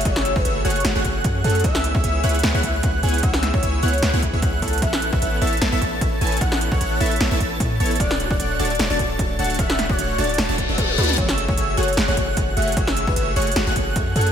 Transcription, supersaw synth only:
X:1
M:4/4
L:1/16
Q:"Swing 16ths" 1/4=151
K:F#m
V:1 name="Supersaw synth"
[A,FGce]3 [A,FGce] [A,FGce]2 [A,FGcf] z [A,FGcf] [A,FGcf] [A,FGcf]2 [A,FGcf]2 [A,FGcf]2 | [B,EGce]3 [B,EGce] [B,EGce]2 [B,EGcf] z [B,EGcf] [B,EGcf] [B,EGcf]2 [B,EGcf]2 [B,EGcf]2 | [B,EGce]3 [B,EGce] [B,EGce]2 [B,EGcf] z [B,EGcf] [B,EGcf] z [B,EGce] [B,EGcf]2 [B,EGcf]2 | [B,EAcf]3 [B,EAcf] [B,EAcf]2 [B,EAca] z [B,EAca] [B,EAca] [B,EAca]2 [B,EAca]2 [B,EAca]2 |
[B,EAcf]3 [B,EAcf] [B,EAcf]2 [B,EAca] z [B,EAca] [B,EAca] [B,EAca]2 [B,EAca]2 [B,EAca]2 | [A,DFcf]3 [A,DFcf] [A,DFcf]2 [A,DFca] z [A,DFca] [A,DFca] [A,DFca]2 [A,DFca]2 [A,DFca]2 | [A,DFcf]3 [A,DFcf] [A,DFcf]2 [A,DFca] z [A,DFca] [A,DFca] z [A,DFce] [A,DFca]2 [A,DFca]2 | [A,FGce]3 [A,FGce] [A,FGce]2 [A,FGcf] z [A,FGcf] [A,FGcf] [A,FGcf]2 [A,FGcf]2 [A,FGcf]2 |
[A,FGce]3 [A,FGce] [A,FGce]2 [A,FGcf] z [A,FGcf] [A,FGcf] [A,FGcf]2 [A,FGcf]2 [A,FGcf]2 |]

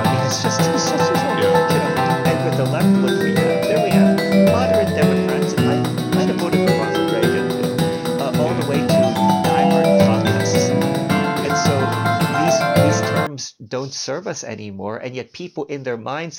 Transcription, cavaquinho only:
X:1
M:4/4
L:1/16
Q:1/4=108
K:Am
V:1 name="Cavaquinho"
[Gcea] [cea] z [cea]2 [cea] [Gcea] [cea] [Gcea] [cea] z [cea]2 [cea] [Gcea] [cea] | [K:C] z16 | z16 | z16 |
z16 | [DAcf] [Acf] z [Acf]2 [Acf] [DAcf] [Acf] [DAcf] [Acf] z [Acf]2 [Acf] [DAcf] [Acf] |]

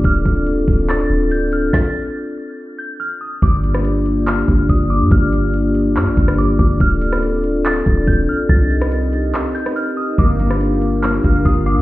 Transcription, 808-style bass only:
X:1
M:4/4
L:1/16
Q:1/4=142
K:Gm
V:1 name="808-style bass" clef=bass
D,,,2 D,,,4 D,,,4 D,,,6 | z16 | G,,,8- G,,,2 G,,,2 G,,,3 G,, | G,,,8 G,, G,,, G,,,4 G,,,2 |
D,,,8- D,,,2 D,,,2 D,,,2 z2 | C,,8 z8 | G,,,8- G,,,2 G,,,2 G,,,3 G,, |]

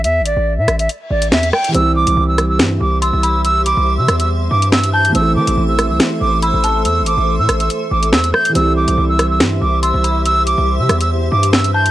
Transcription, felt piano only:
X:1
M:4/4
L:1/8
Q:1/4=141
K:C
V:1 name="Felt piano"
z8 | [E,G,CE]8- | [E,G,CE]8 | [E,A,CEA]8- |
[E,A,CEA]8 | [E,G,CEG]8- | [E,G,CEG]8 |]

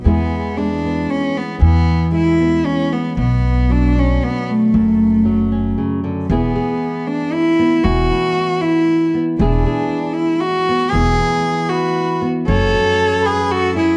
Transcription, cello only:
X:1
M:3/4
L:1/8
Q:1/4=116
K:Emix
V:1 name="Cello"
B,2 D2 C B, | B,2 E2 C B, | B,2 D C B, A,- | A,4 z2 |
B,3 D E2 | F3 E2 z | D3 E F2 | G3 F2 z |
A3 G F E |]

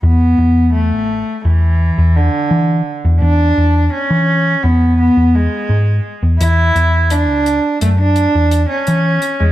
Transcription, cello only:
X:1
M:9/8
L:1/16
Q:3/8=57
K:Bdor
V:1 name="Cello"
B,4 A,4 E,4 D,4 z2 | D4 C4 B,2 B,2 G,4 z2 | E4 D4 A, D4 C4 G, |]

